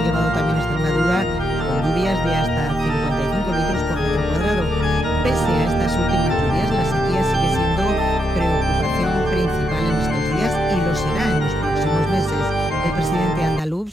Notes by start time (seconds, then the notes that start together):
Already playing: A#1 A#2
0.13 F4
0.23 F3
0.33 G4
0.56 F4
0.77 A#4
0.88 F3
0.98 F5
1.18 D#1 D#2 A#4
1.40 G4
1.50 A#2
1.60 A4
1.83 G4
2.05 A#4
2.15 A#2
2.27 G5
2.48 D#1 D#2 A#4
2.69 G4
2.79 D#4
2.89 A4
3.11 G4
3.32 A#4
3.42 A#2
3.52 G5
3.74 D1 D2 A#4
3.96 G#4
4.07 D3
4.18 A#4
4.40 G#4
4.61 A#4
4.71 D3
4.82 G#5
5.04 D#1 D#2 A#4
5.25 G4
5.34 A#2
5.45 A4
5.67 G4
5.88 A#4
5.99 A#2
6.09 G5
6.29 C1 C2 A4
6.50 G4
6.60 G2
6.71 A4
6.91 G4
7.13 A4
7.22 G2
7.34 G5
7.54 C1 C2 A4
7.77 G4
7.88 D#4
7.98 A4
8.19 G4
8.40 A4
8.50 G2
8.61 G5
8.82 D1 D2 C5
9.03 F#4
9.14 A2
9.26 G4
9.47 F#4
9.68 C5
9.78 A2
9.90 F#5
10.10 D1 D2 C5
10.32 F#4
10.43 D4
10.54 G4
10.76 F#4
10.96 C5
11.08 A2
11.19 F#5
11.41 G1 G2 A#4
11.63 G4
11.75 D3
11.86 A4
12.06 G4
12.28 A#4
12.40 D3
12.50 G5
12.71 D#1 D#2 C5
12.93 G4
13.03 D#3
13.13 A4
13.37 G4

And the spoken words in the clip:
llevado también Extremadura, con lluvias de hasta 55 litros por metro cuadrado. Pese a estas últimas lluvias, la sequía sigue siendo preocupación principal en estos días y lo será en los próximos meses. El presidente andaluz